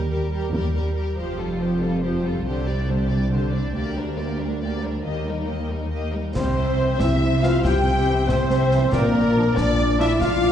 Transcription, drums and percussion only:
6.35 concert bass drum medium
6.35 snare medium
6.35 crash soft
7.00 concert bass drum medium
7.00 snare medium
7.43 snare medium
7.65 concert bass drum medium
7.65 snare medium
8.29 concert bass drum medium
8.29 snare medium
8.50 snare soft
8.71 snare soft
8.92 concert bass drum medium
8.92 snare medium
9.57 concert bass drum medium
9.57 snare medium
10.00 snare soft
10.21 concert bass drum medium
10.21 snare medium

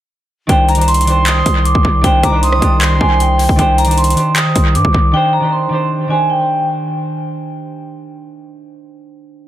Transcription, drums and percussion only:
0.49 kick loud
0.49 closed hi-hat medium
0.69 closed hi-hat medium
0.75 closed hi-hat medium
0.81 closed hi-hat medium
0.88 closed hi-hat medium
0.94 closed hi-hat medium
1.01 closed hi-hat medium
1.07 closed hi-hat medium
1.26 clap loud
1.26 closed hi-hat medium
1.46 kick loud
1.46 closed hi-hat medium
1.65 closed hi-hat medium
1.75 kick loud
1.85 kick loud
2.04 kick loud
2.04 closed hi-hat medium
2.23 kick medium
2.23 cross-stick medium
2.23 closed hi-hat medium
2.43 closed hi-hat medium
2.52 cross-stick medium
2.62 kick loud
2.62 closed hi-hat medium
2.81 clap loud
2.81 closed hi-hat medium
3.01 kick loud
3.20 closed hi-hat medium
3.39 open hi-hat medium
3.49 kick loud
3.59 kick loud
3.59 closed hi-hat medium
3.78 closed hi-hat medium
3.85 closed hi-hat medium
3.91 closed hi-hat medium
3.98 closed hi-hat medium
4.04 closed hi-hat medium
4.10 closed hi-hat loud
4.17 closed hi-hat medium
4.36 clap loud
4.36 closed hi-hat medium
4.56 kick loud
4.56 closed hi-hat medium
4.75 closed hi-hat medium
4.85 kick loud
4.94 kick loud

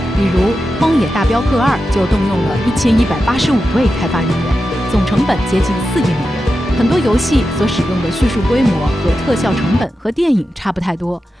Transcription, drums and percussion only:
0.15 kick medium
0.37 kick loud
0.37 open hi-hat medium
0.37 cowbell medium
0.80 snare loud
0.80 open hi-hat medium
0.80 cowbell medium
1.24 kick loud
1.24 open hi-hat medium
1.24 cowbell loud
1.46 kick medium
1.66 snare loud
1.66 open hi-hat medium
1.66 cowbell medium
1.89 kick medium
2.11 kick loud
2.11 snare medium
2.11 cowbell medium
2.23 snare medium
2.44 high tom medium
2.55 mid tom medium
2.55 cowbell medium
2.77 floor tom loud
2.88 floor tom loud
2.98 kick loud
2.98 cowbell loud
2.98 crash loud
3.20 kick medium
3.42 snare loud
3.42 open hi-hat medium
3.42 cowbell medium
3.64 kick medium
3.84 kick loud
3.84 open hi-hat medium
3.84 cowbell loud
4.20 snare soft
4.29 snare loud
4.29 open hi-hat medium
4.29 cowbell medium
4.51 kick loud
4.63 snare soft
4.72 open hi-hat medium
4.72 cowbell loud
4.95 kick medium
5.15 snare loud
5.15 open hi-hat medium
5.15 cowbell medium
5.38 kick medium
5.59 kick loud
5.59 open hi-hat medium
5.59 cowbell medium
6.03 snare loud
6.03 open hi-hat medium
6.03 cowbell medium
6.38 snare soft
6.47 kick loud
6.47 cowbell loud
6.47 crash loud
6.69 kick medium
6.91 snare loud
6.91 open hi-hat medium
6.91 cowbell medium
7.13 kick medium
7.35 kick loud
7.35 open hi-hat medium
7.35 cowbell medium
7.69 snare soft
7.78 snare loud
7.78 open hi-hat medium
7.78 cowbell medium
8.21 kick loud
8.21 open hi-hat medium
8.21 cowbell medium
8.43 kick medium
8.65 snare loud
8.65 open hi-hat medium
8.65 cowbell medium
8.86 kick medium
9.08 kick loud
9.08 open hi-hat medium
9.08 cowbell medium
9.52 snare medium
9.52 cowbell medium
9.64 high tom medium
9.74 mid tom loud

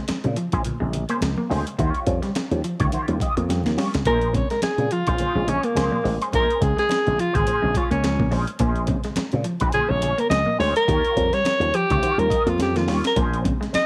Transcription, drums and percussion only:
0.08 snare loud
0.08 closed hi-hat medium
0.08 high conga medium
0.24 closed hi-hat soft
0.36 closed hi-hat medium
0.52 kick medium
0.52 closed hi-hat medium
0.64 closed hi-hat medium
0.64 muted conga soft
0.64 low conga medium
0.93 closed hi-hat medium
0.93 muted conga medium
0.93 low conga medium
1.09 closed hi-hat soft
1.21 snare loud
1.21 closed hi-hat loud
1.21 high conga medium
1.37 high conga medium
1.51 open hi-hat medium
1.67 closed hi-hat medium
1.79 kick loud
1.79 closed hi-hat medium
1.95 closed hi-hat soft
2.07 kick medium
2.07 closed hi-hat medium
2.23 snare soft
2.23 closed hi-hat soft
2.35 snare loud
2.35 closed hi-hat medium
2.35 high conga medium
2.51 closed hi-hat soft
2.64 closed hi-hat medium
2.80 kick medium
2.80 closed hi-hat medium
2.80 low conga medium
2.92 closed hi-hat medium
2.92 muted conga medium
3.08 closed hi-hat soft
3.20 kick medium
3.20 closed hi-hat medium
3.20 muted conga medium
3.37 closed hi-hat soft
3.49 snare medium
3.49 closed hi-hat loud
3.49 high conga medium
3.64 snare medium
3.64 closed hi-hat soft
3.64 high conga medium
3.76 snare medium
3.76 open hi-hat medium
3.76 high conga soft
3.94 snare loud
3.94 closed hi-hat medium
4.05 kick loud
4.05 closed hi-hat loud
4.05 muted conga soft
4.21 closed hi-hat soft
4.34 kick medium
4.34 closed hi-hat medium
4.50 snare soft
4.50 closed hi-hat soft
4.62 snare loud
4.62 closed hi-hat medium
4.62 high conga medium
4.78 closed hi-hat soft
4.91 closed hi-hat medium
5.07 kick medium
5.07 closed hi-hat medium
5.18 closed hi-hat medium
5.18 muted conga medium
5.18 low conga medium
5.48 closed hi-hat medium
5.48 muted conga medium
5.48 low conga medium
5.63 closed hi-hat soft
5.75 snare loud
5.75 closed hi-hat loud
5.75 high conga medium
5.91 high conga medium
6.05 open hi-hat medium
6.22 closed hi-hat medium
6.32 kick loud
6.32 closed hi-hat loud
6.32 muted conga soft
6.50 closed hi-hat soft
6.62 kick medium
6.62 closed hi-hat medium
6.78 snare soft
6.78 closed hi-hat soft
6.89 snare loud
6.89 closed hi-hat medium
6.89 high conga medium
7.07 closed hi-hat soft
7.19 closed hi-hat medium
7.35 kick medium
7.35 closed hi-hat medium
7.35 low conga medium
7.47 closed hi-hat medium
7.47 muted conga medium
7.75 kick medium
7.75 closed hi-hat medium
7.75 muted conga medium
7.91 closed hi-hat soft
8.03 snare loud
8.03 closed hi-hat loud
8.03 high conga medium
8.17 kick loud
8.17 high conga medium
8.32 open hi-hat medium
8.47 closed hi-hat medium
8.59 kick loud
8.59 closed hi-hat loud
8.59 muted conga soft
8.76 closed hi-hat soft
8.87 kick medium
8.87 closed hi-hat medium
9.04 snare soft
9.04 closed hi-hat soft
9.16 snare loud
9.16 closed hi-hat medium
9.16 high conga medium
9.32 closed hi-hat soft
9.44 closed hi-hat medium
9.60 kick medium
9.60 closed hi-hat medium
9.72 closed hi-hat medium
9.72 muted conga medium
9.72 low conga medium
10.02 closed hi-hat medium
10.02 muted conga medium
10.02 low conga medium
10.18 closed hi-hat soft
10.30 snare loud
10.30 closed hi-hat medium
10.30 high conga medium
10.45 high conga medium
10.60 open hi-hat medium
10.76 closed hi-hat medium
10.88 kick loud
10.88 closed hi-hat medium
10.88 muted conga soft
11.05 closed hi-hat soft
11.17 kick medium
11.17 closed hi-hat medium
11.33 snare soft
11.33 closed hi-hat soft
11.45 snare loud
11.45 closed hi-hat medium
11.45 high conga medium
11.61 closed hi-hat soft
11.74 closed hi-hat medium
11.90 kick medium
11.90 closed hi-hat medium
11.90 low conga medium
12.03 closed hi-hat medium
12.03 muted conga medium
12.19 closed hi-hat soft
12.30 kick medium
12.30 closed hi-hat medium
12.30 muted conga medium
12.47 closed hi-hat soft
12.58 snare medium
12.58 closed hi-hat loud
12.58 high conga medium
12.75 snare medium
12.75 closed hi-hat soft
12.75 high conga medium
12.88 snare medium
12.88 open hi-hat medium
13.04 snare medium
13.04 closed hi-hat medium
13.16 kick loud
13.16 closed hi-hat loud
13.16 muted conga soft
13.34 closed hi-hat soft
13.45 kick medium
13.45 closed hi-hat medium
13.63 snare soft
13.63 closed hi-hat soft
13.74 snare loud
13.74 closed hi-hat medium
13.74 high conga medium

